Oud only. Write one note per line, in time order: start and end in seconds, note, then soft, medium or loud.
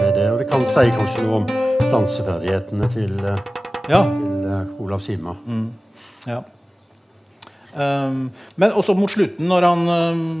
0.00 0.53 D4 medium
0.53 0.59 C4 medium
0.60 0.67 C4 medium
0.68 0.74 C4 medium
0.75 0.83 C4 medium
0.85 0.91 C4 medium
0.92 0.98 C4 medium
0.99 1.06 C4 medium
1.18 1.50 B3 medium
1.48 1.81 C4 medium
1.81 3.15 D4 medium
3.94 7.55 D4 medium